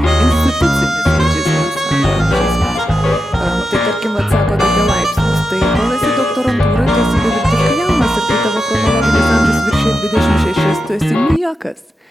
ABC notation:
X:1
M:4/4
L:1/16
Q:"Swing 16ths" 1/4=106
K:Eb
V:1 name="Harmonica"
e2 _d e f4 d4 d2 e f | d3 B A3 B6- B z2 | d2 _d =d B4 A6 z2 | B2 _d2 =d4 B4 _d2 =d f- |
f4 e3 B4- B z4 |]
V:2 name="Clean electric guitar"
[FG_d]2 z4 z [FGd] z2 [FGd] z3 [FGd] z | [Acd] z2 [Acf] z [Acd] z4 [Acd] z3 [Acd] z | [Acd]2 z4 z [Acd] z2 [Acd] [Acd] z2 [Acd] z | [Acd] z2 [Acf] z [Acd] z4 [Acd] z3 [Acd] z |
[FG_d]2 z4 z [FGd] z2 [FGd] z3 [FGd] z |]
V:3 name="Slap bass" clef=bass
E,,2 E,, z _D,,2 z E,, E,, z E, z2 _D, G,,, A,,, | B,,,2 B,,, z A,,,2 z B,,, B,,, z B,, z2 A,, G,,, A,,, | B,,,2 B,,, z A,,,2 z B,,, B,,, z B,, z2 A,, G,,, A,,, | B,,,2 B,,, z A,,,2 z B,,, B,,, z B,, z2 A,, C,, D,, |
E,,2 E,, z _D,,2 z E,, E,, z E, z2 E, z D,, |]